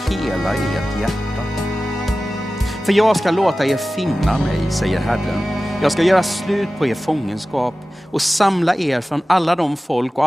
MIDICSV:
0, 0, Header, 1, 7, 480
1, 0, Start_track
1, 0, Key_signature, 5, "minor"
1, 0, Tempo, 1003344
1, 36, Time_signature, 4, 2, 24, 8
1, 997, Tempo, 1054482
1, 1477, Tempo, 1088929
1, 4411, End_track
2, 0, Start_track
2, 0, Title_t, "String section"
2, 0, Program_c, 0, 48
2, 0, Note_on_c, 0, 68, 74
2, 0, Note_on_c, 0, 78, 72
2, 0, Note_on_c, 0, 87, 86
2, 38, Note_on_c, 0, 82, 72
2, 1937, Note_off_c, 0, 68, 0
2, 1937, Note_off_c, 0, 78, 0
2, 1937, Note_off_c, 0, 87, 0
2, 1940, Note_off_c, 0, 82, 0
2, 1956, Note_on_c, 0, 75, 71
2, 1956, Note_on_c, 0, 78, 84
2, 1958, Note_on_c, 0, 59, 82
2, 1959, Note_on_c, 0, 68, 71
2, 3546, Note_off_c, 0, 75, 0
2, 3546, Note_off_c, 0, 78, 0
2, 3548, Note_off_c, 0, 59, 0
2, 3549, Note_off_c, 0, 68, 0
2, 4411, End_track
3, 0, Start_track
3, 0, Title_t, "Cello"
3, 0, Program_c, 1, 42
3, 25, Note_on_c, 1, 61, 102
3, 505, Note_on_c, 1, 59, 89
3, 512, Note_off_c, 1, 61, 0
3, 1713, Note_off_c, 1, 59, 0
3, 1961, Note_on_c, 1, 56, 96
3, 3551, Note_off_c, 1, 56, 0
3, 4411, End_track
4, 0, Start_track
4, 0, Title_t, "Steel-string acoustic guitar"
4, 0, Program_c, 2, 25
4, 0, Note_on_c, 2, 54, 63
4, 0, Note_on_c, 2, 59, 54
4, 0, Note_on_c, 2, 63, 55
4, 0, Note_on_c, 2, 68, 66
4, 28, Note_on_c, 2, 44, 81
4, 264, Note_off_c, 2, 59, 0
4, 266, Note_on_c, 2, 59, 53
4, 270, Note_off_c, 2, 63, 0
4, 271, Note_off_c, 2, 68, 0
4, 272, Note_on_c, 2, 63, 53
4, 273, Note_on_c, 2, 68, 62
4, 748, Note_off_c, 2, 59, 0
4, 750, Note_on_c, 2, 59, 60
4, 751, Note_off_c, 2, 63, 0
4, 753, Note_on_c, 2, 63, 62
4, 754, Note_off_c, 2, 68, 0
4, 756, Note_on_c, 2, 68, 60
4, 988, Note_off_c, 2, 54, 0
4, 994, Note_on_c, 2, 54, 64
4, 1469, Note_off_c, 2, 59, 0
4, 1471, Note_on_c, 2, 59, 49
4, 1472, Note_off_c, 2, 63, 0
4, 1474, Note_on_c, 2, 63, 56
4, 1475, Note_off_c, 2, 68, 0
4, 1477, Note_on_c, 2, 68, 58
4, 1926, Note_off_c, 2, 44, 0
4, 1932, Note_on_c, 2, 44, 69
4, 1948, Note_on_c, 2, 51, 74
4, 1962, Note_off_c, 2, 54, 0
4, 1964, Note_on_c, 2, 54, 73
4, 1976, Note_off_c, 2, 59, 0
4, 1977, Note_on_c, 2, 59, 75
4, 1986, Note_off_c, 2, 63, 0
4, 1988, Note_on_c, 2, 63, 76
4, 1998, Note_off_c, 2, 68, 0
4, 2000, Note_on_c, 2, 68, 91
4, 3539, Note_off_c, 2, 44, 0
4, 3555, Note_off_c, 2, 51, 0
4, 3571, Note_off_c, 2, 54, 0
4, 3585, Note_off_c, 2, 59, 0
4, 3595, Note_off_c, 2, 63, 0
4, 3607, Note_off_c, 2, 68, 0
4, 4411, End_track
5, 0, Start_track
5, 0, Title_t, "Grand piano"
5, 0, Program_c, 3, 0
5, 0, Control_c, 3, 64, 127
5, 0, Note_on_c, 3, 56, 61
5, 32, Note_on_c, 3, 51, 69
5, 268, Note_off_c, 3, 56, 0
5, 268, Note_on_c, 3, 56, 51
5, 496, Note_off_c, 3, 56, 0
5, 503, Note_on_c, 3, 56, 54
5, 745, Note_off_c, 3, 56, 0
5, 752, Note_on_c, 3, 56, 52
5, 989, Note_off_c, 3, 56, 0
5, 996, Note_on_c, 3, 56, 53
5, 1478, Note_on_c, 3, 80, 58
5, 1588, Note_off_c, 3, 80, 0
5, 1597, Note_on_c, 3, 76, 59
5, 1708, Note_off_c, 3, 76, 0
5, 1718, Note_on_c, 3, 75, 61
5, 1881, Note_on_c, 3, 32, 58
5, 1937, Note_off_c, 3, 51, 0
5, 1939, Note_off_c, 3, 56, 0
5, 1941, Note_off_c, 3, 75, 0
5, 1957, Note_on_c, 3, 39, 47
5, 1962, Control_c, 3, 64, 0
5, 2035, Note_on_c, 3, 54, 65
5, 2046, Control_c, 3, 64, 127
5, 3471, Note_off_c, 3, 32, 0
5, 3546, Note_off_c, 3, 39, 0
5, 3624, Note_off_c, 3, 54, 0
5, 4411, End_track
6, 0, Start_track
6, 0, Title_t, "Fingered electric bass"
6, 0, Program_c, 4, 33
6, 36, Note_on_c, 4, 32, 114
6, 372, Note_off_c, 4, 32, 0
6, 390, Note_on_c, 4, 32, 85
6, 1939, Note_off_c, 4, 32, 0
6, 1957, Note_on_c, 4, 32, 93
6, 3547, Note_off_c, 4, 32, 0
6, 4411, End_track
7, 0, Start_track
7, 0, Title_t, "Drums"
7, 34, Note_on_c, 9, 42, 77
7, 35, Note_on_c, 9, 36, 98
7, 82, Note_off_c, 9, 42, 0
7, 83, Note_off_c, 9, 36, 0
7, 272, Note_on_c, 9, 42, 61
7, 320, Note_off_c, 9, 42, 0
7, 515, Note_on_c, 9, 42, 80
7, 516, Note_on_c, 9, 38, 83
7, 562, Note_off_c, 9, 42, 0
7, 563, Note_off_c, 9, 38, 0
7, 754, Note_on_c, 9, 42, 77
7, 802, Note_off_c, 9, 42, 0
7, 995, Note_on_c, 9, 42, 92
7, 996, Note_on_c, 9, 36, 86
7, 1041, Note_off_c, 9, 36, 0
7, 1041, Note_off_c, 9, 42, 0
7, 1234, Note_on_c, 9, 36, 72
7, 1234, Note_on_c, 9, 42, 69
7, 1279, Note_off_c, 9, 42, 0
7, 1280, Note_off_c, 9, 36, 0
7, 1482, Note_on_c, 9, 42, 84
7, 1485, Note_on_c, 9, 38, 109
7, 1526, Note_off_c, 9, 42, 0
7, 1529, Note_off_c, 9, 38, 0
7, 1718, Note_on_c, 9, 42, 61
7, 1762, Note_off_c, 9, 42, 0
7, 1959, Note_on_c, 9, 36, 97
7, 1961, Note_on_c, 9, 49, 79
7, 2003, Note_off_c, 9, 36, 0
7, 2005, Note_off_c, 9, 49, 0
7, 4411, End_track
0, 0, End_of_file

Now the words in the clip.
hela ert hjärta. För jag ska låta er finna mig, säger Herren. Jag ska göra slut på er fångenskap och samla er från alla de folk och